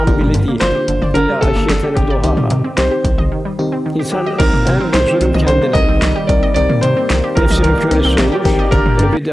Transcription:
Already playing: A#4
0.07 G1 D3 A#3 D4 G4, kick, closed hi-hat
0.21 G3, mid tom
0.34 G2 D3, closed hi-hat
0.48 A#3
0.60 G1 D3 A#3 D4 F4 C5, snare, closed hi-hat
0.75 G4
0.88 G1 D3, closed hi-hat
1.02 G1 D5, mid tom
1.14 G1 D3 A#4, closed hi-hat
1.29 G3
1.41 G1 D3 A#3 D4 G4 A4, kick, closed hi-hat
1.56 G1 A#3
1.69 G1 D3, snare, closed hi-hat
1.83 G4
1.95 G1 D3 G4, kick, closed hi-hat
2.10 D5
2.24 C2 D#3 C4 D#4 G4, closed hi-hat
2.37 G3, mid tom
2.50 C3 D#3, closed hi-hat
2.64 C4
2.76 C2 D#3 C4 D#4 G4 C5, snare, closed hi-hat
2.91 G4
3.04 C2 D#3, kick, closed hi-hat
3.18 C2 D#5, mid tom
3.32 D#3
3.45 G3
3.59 D#3 C4 D#4 G4
3.72 C4
3.86 D#3
3.99 G4
4.12 D#3 G4
4.26 D#5
4.38 C2 D#3 G3 A#3 C4 D#4 G4 A#4, kick, closed hi-hat, crash
4.53 A#3, mid tom
4.67 C3 D#3, closed hi-hat
4.80 C4
4.93 C2 D#3 C5, snare, closed hi-hat
5.08 G4
5.21 C2 D#3, closed hi-hat
5.34 C2 D#5, mid tom
5.47 C2 D#3 C5, closed hi-hat
5.62 A#3
5.73 C2 D#3 C4 D#4 A#4 D#5, kick, closed hi-hat
5.89 C2 C4
6.02 C2 D#3, snare, closed hi-hat
6.16 G4
6.27 C2 D#3 C4 D#4 A#4 D5, kick, closed hi-hat
6.43 D#5
6.54 C2 D#3 C4 D#4 A#4 D5, closed hi-hat
6.70 A#3, mid tom
6.81 C3 D#3 C5, closed hi-hat
6.97 C4
7.10 C2 D#3, snare, closed hi-hat
7.24 G4
7.35 C2 D#3 A#4, kick, closed hi-hat, cowbell
7.50 C2 D#5, mid tom
7.62 C2 D#3 A#4, closed hi-hat
7.78 A#3
7.91 C2 D#3 C4 D#4 A#4, closed hi-hat, cowbell
8.05 C2 C4
8.18 A#1 D#3, snare, closed hi-hat
8.32 G4
8.44 A#1 D#3 C4 D#4 G4 A#4, kick, closed hi-hat
8.59 D#5
8.71 G1 D3 D4 G4 A#4, kick, closed hi-hat
8.86 G3, mid tom
8.99 G2 D3, closed hi-hat
9.13 A#3

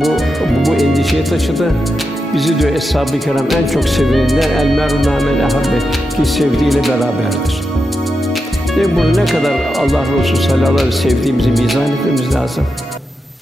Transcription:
Already playing: A#3 C#4 D#4 F#4 C#5 D#5 F#5 C#6
0.04 shaker
0.18 D#2 D#5, kick, shaker
0.35 shaker
0.47 F2 A#3 D#4 F4 F#4 C#5 F5
0.65 shaker
0.79 shaker
0.95 shaker
1.09 kick, clap
1.25 shaker
1.37 A3 C#4 E4 G#4 C#5 E5 G#5, kick, shaker
1.56 shaker
1.69 A1
1.86 shaker
2.00 clap, shaker
2.16 shaker
2.47 shaker
2.60 kick, shaker
2.77 shaker
2.91 kick
3.07 shaker
3.21 shaker
3.36 A3 C#4 E4 G#4 E5, shaker
3.50 E1 A3 C#4 E4 G#4 E5, clap
3.68 shaker
3.77 A#3 C#4 D#5
3.81 F#1 D#4 F#4 A#4 C#5 D#5 F#5 C#6, kick, shaker
3.98 shaker
4.13 D#5
4.29 shaker
4.42 clap, shaker
4.59 shaker
4.72 kick
4.89 shaker
5.03 C#5, kick, shaker
5.20 shaker
5.31 A#3 C#4 D#4 F#4 C#5
5.50 shaker
5.64 A#4, shaker
5.80 shaker
5.93 kick, clap
6.11 shaker
6.22 A#3 C#4 D#4 F#4 C#5, kick, shaker
6.41 shaker
6.54 C#2
6.71 shaker
6.85 clap, shaker
7.01 shaker
7.31 shaker
7.45 F#2, kick, shaker
7.62 shaker
7.74 A#3 C#4 D#4 F#4 C#5, kick
7.92 shaker
8.06 shaker
8.23 shaker
8.36 A#3 F5, clap
8.53 D#2, shaker
8.65 A#3 D#4 F4 F#4 C#5, kick, shaker
8.84 shaker
8.97 A#1 D#5
9.14 shaker
9.28 F5, clap, shaker
9.44 shaker
9.57 kick
9.74 shaker
9.88 D#2 C#5, kick, shaker
10.05 shaker
10.16 F2 A#3 D#4 F4 F#4 C#5
10.35 shaker
10.49 shaker
10.66 shaker
10.79 kick, clap
10.96 shaker
11.07 A3 C#4 E4 G#4 C#5 E5 G#5 C#6, kick, shaker
11.26 shaker
11.39 A1
11.56 shaker
11.70 clap, shaker
11.87 shaker
12.17 shaker
12.30 B4 D#5 F5, kick, shaker
12.48 shaker
12.61 kick
12.78 shaker
12.92 shaker

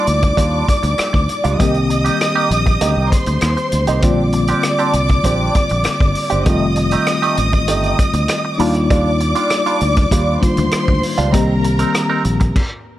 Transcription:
Already playing: G3 A#3 D4 D#4 F4 D5 D6
0.07 D2, muted clean electric guitar stroke, closed hi-hat
0.22 muted clean electric guitar stroke, kick, closed hi-hat
0.37 D#2 G3 D4 F4, kick, closed hi-hat
0.68 kick, closed hi-hat
0.83 D2, muted clean electric guitar stroke, closed hi-hat
0.98 muted clean electric guitar stroke, muted fingered electric bass stroke, cross-stick, closed hi-hat
1.13 D2, muted clean electric guitar stroke, kick, cross-stick
1.29 closed hi-hat
1.44 C#2 G3 D4 F4, closed hi-hat
1.59 C2 D#3 G3 A#3 C4 D#4 G4 D#5 D#6, kick, closed hi-hat
1.74 closed hi-hat
1.90 muted clean electric guitar stroke, closed hi-hat
2.05 A#3 D#4 G4, closed hi-hat
2.20 muted clean electric guitar stroke, cross-stick, closed hi-hat
2.35 A#3 D#4 G4
2.51 A#1, closed hi-hat
2.66 muted clean electric guitar stroke, kick, closed hi-hat
2.81 D2 A#3 D#4 G4, closed hi-hat
2.97 C2
3.11 C5 C6, muted clean electric guitar stroke, kick, closed hi-hat
3.26 D2, muted clean electric guitar stroke, closed hi-hat
3.41 D#2, muted clean electric guitar stroke, cross-stick, closed hi-hat
3.57 muted clean electric guitar stroke, closed hi-hat
3.72 D2, closed hi-hat
3.87 C2 A#3 D#4 G4, closed hi-hat
4.01 A#1 D3 G3 A#3 C4 D4 F4 G4 D5 D6, kick, closed hi-hat
4.33 muted clean electric guitar stroke, closed hi-hat
4.48 C4 D4 G4, closed hi-hat
4.63 cross-stick, closed hi-hat
4.79 C4 D4 G4, closed hi-hat
4.93 C2, closed hi-hat
5.09 muted clean electric guitar stroke, kick, closed hi-hat
5.24 A#1 C4 D4 G4, kick, closed hi-hat
5.55 muted clean electric guitar stroke, kick, closed hi-hat
5.69 A#1, muted clean electric guitar stroke, closed hi-hat
5.84 muted clean electric guitar stroke, cross-stick, closed hi-hat
6.00 G1, muted clean electric guitar stroke, kick
6.15 open hi-hat
6.30 F#1 C4 D4 G4, closed hi-hat
6.45 F1 D#3 G3 A3 C4 D#4 F4 G4 D#5 D#6, kick, closed hi-hat
6.76 muted clean electric guitar stroke, closed hi-hat
6.91 A3 D#4 G4, closed hi-hat
7.07 cross-stick, closed hi-hat
7.22 A3 D#4 G4, closed hi-hat
7.37 A1, muted clean electric guitar stroke, closed hi-hat
7.53 muted clean electric guitar stroke, kick, closed hi-hat
7.68 G1 A3 D#4 G4, closed hi-hat
7.83 closed hi-hat
7.99 muted clean electric guitar stroke, kick, closed hi-hat
8.13 D2, muted clean electric guitar stroke, closed hi-hat
8.28 muted clean electric guitar stroke, cross-stick, closed hi-hat
8.45 muted clean electric guitar stroke
8.58 D#2 G3 A#3 D4 D#4 F4 D5 D6, open hi-hat
8.75 muted clean electric guitar stroke, closed hi-hat
8.90 G3 D4 F4, kick, closed hi-hat
9.20 muted clean electric guitar stroke, closed hi-hat
9.35 G3 D4 F4, closed hi-hat
9.50 muted clean electric guitar stroke, cross-stick, closed hi-hat
9.66 G3 D4 F4, closed hi-hat
9.81 D2, muted clean electric guitar stroke, closed hi-hat
9.96 muted clean electric guitar stroke, kick, cross-stick, closed hi-hat
10.11 D#2 G3 D4 F4, kick, closed hi-hat
10.42 D#3 G3 A#3 D4 F4 C5 C6, muted clean electric guitar stroke, kick, closed hi-hat
10.57 D2, muted clean electric guitar stroke, closed hi-hat
10.71 muted clean electric guitar stroke, muted fingered electric bass stroke, cross-stick, closed hi-hat
10.88 D2, muted clean electric guitar stroke, kick
11.03 open hi-hat
11.18 C#2 G3 D4 F4, closed hi-hat
11.32 C2 D#3 G3 A#3 C4 D#4 G4 A#4 A#5, kick, closed hi-hat
11.64 muted clean electric guitar stroke, closed hi-hat
11.79 C4 D#4 A#4, closed hi-hat
11.94 muted clean electric guitar stroke, cross-stick, closed hi-hat
12.10 C4 D#4 A#4
12.24 A#1, muted clean electric guitar stroke, closed hi-hat
12.40 muted clean electric guitar stroke, kick, closed hi-hat
12.56 kick, crash

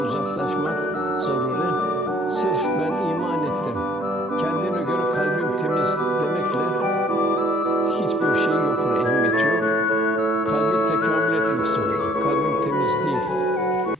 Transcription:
Already playing: G2 B3 D4 B4 D6
0.09 G3 B3 D5
0.25 E6
0.38 F#2 F#3 D4 F#5 D6
0.66 A3 F#4 D5 F#6
0.94 F#2 F#3 D4 F#5 E6
1.23 A3 F#4 D5 D6
1.49 F#2 F#3 D4 F#5 D6
1.79 A3 F#4 D5
2.06 F#2 F#3 D4 F#5
2.34 A3 F#4 D5 A5
2.62 G2 B3 D4 B4 G5
2.90 G3 B3 D5 A5
3.18 G2 B3 D4 B4 B5
3.46 G3 B3 D5
3.62 C6
3.74 G2 B3 D4 B4 D6
4.02 G3 B3 D5 E6
4.29 G2 B3 D4 B4 D6
4.56 G3 B3 D5
4.72 E6
4.84 B2 B3 G4 B4 D6
5.13 G3 B4 D5 G6
5.41 B2 B3 G4 B4 F#6
5.69 G3 B4 D5 E6
5.96 B2 B3 G4 B4 D6
6.24 G3 B4 D5
6.52 B2 B3 G4 B4
6.81 G3 B4 D5 G5
7.08 B2 G#3 E4 D5 D6
7.36 G#3 E4 D5 E6
7.64 B2 G#3 E4 D5
7.92 G#3 E4 D5
8.19 B2 G#3 E4 D5 F#6
8.47 G#3 E4 D5 E6
8.76 B2 G#3 E4 D5
9.04 G#3 E4 D5 G#6
9.32 A2 A3 E4 C#5 A6
9.60 A3 E4 C#5 F#6
9.89 A2 A3 E4 C#5
10.16 A3 E4 C#5 E6
10.45 A2 A3 E4 C#5 E6
10.73 A3 E4 C#5
11.02 A2 A3 E4 C#5 F#6
11.30 A3 E4 C#5
11.44 E6
11.57 C#2 A3 E4 C#5 E6
11.86 A3 E4 C#5
12.00 D6
12.14 C#2 A3 E4 C#5 C#6
12.42 A3 E4 C#5
12.70 D2 F#3 F#4 B4 B5
12.99 F#3 F#4 B4
13.13 A5
13.27 D2 F#3 F#4 B4 G#5
13.56 F#3 F#4 B4 F#5
13.85 E2 A3 E4 B4 C#6

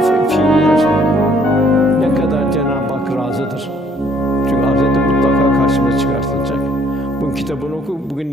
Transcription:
Already playing: A#3 F#4
0.29 G1 G3 D#4 C#5
0.58 A#3
0.84 G#1 C#5
1.14 G#3
1.29 A#3
1.42 G#1 G#3 C4 F#5
1.72 F#3
2.02 C#2 F3 C#4
2.64 F3 F5
2.98 F#3
3.29 G#3 F5
3.64 F3
3.97 C#2 C#3 C#4 F4 C#5

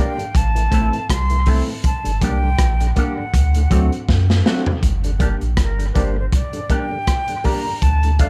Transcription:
Already playing: A#3 D4 G4 A#4
0.00 D4 G4 A#4 G5
0.18 G2 D3, closed hi-hat
0.35 A1 A5, kick, closed hi-hat
0.55 A2 E3, closed hi-hat
0.71 A1 A3 C4 E4 A4, kick, closed hi-hat
0.93 A2 E3 E4 A4, closed hi-hat
1.10 C2 C6, kick, cross-stick, closed hi-hat
1.30 A2 E3, closed hi-hat
1.46 A3 C4 E4 A4, kick, open hi-hat
1.66 A2 E3
1.84 A5, kick, closed hi-hat
2.04 G1 G2 D3, closed hi-hat
2.21 C2 G3 A#3 D4 G4 A#4 G5, kick, closed hi-hat
2.43 G2 D3
2.59 A#1, kick, cross-stick, closed hi-hat
2.80 G2 D3, closed hi-hat
2.96 G3 A#3 D4 G4 A#4 F#5, kick, closed hi-hat
3.18 G2 D3
3.34 D2, kick, closed hi-hat
3.54 D2 A2, closed hi-hat
3.70 D2 F#3 A3 C4 D4 F#4 A4, kick, closed hi-hat
3.92 F#4 A4, closed hi-hat
4.09 F#2, kick, snare
4.29 D2 A2, snare
4.45 F#3 A3 C4 D4 F#4 A4, snare
4.66 D2 A2, floor tom
4.83 G1, kick, closed hi-hat
5.04 G2 D3, closed hi-hat
5.19 G3 A#3 D4 G4 A#4, kick, closed hi-hat
5.41 A#1, closed hi-hat
5.57 G1, kick, cross-stick, closed hi-hat
5.62 A#4
5.79 G2 D3, closed hi-hat
5.92 G1 G3 A#3 D4 G4 A#4 B4, kick, closed hi-hat
5.97 D4 G4 C5
6.16 G2 D3 C5
6.32 D5, kick, closed hi-hat
6.53 G2 D3, closed hi-hat
6.70 G3 A#3 D4 G4 A#4 G5, kick, closed hi-hat
6.91 G2 D3 G4 A#4
7.07 kick, cross-stick, closed hi-hat
7.28 G2 D3, closed hi-hat
7.44 G3 A#3 D4 G4 A#4 A#5, kick, open hi-hat
7.67 G2 D3
7.82 D2 A5, kick, closed hi-hat
8.03 D2 A2, closed hi-hat
8.19 F3 A3 D4 F4 A4 D5 F5, kick, closed hi-hat

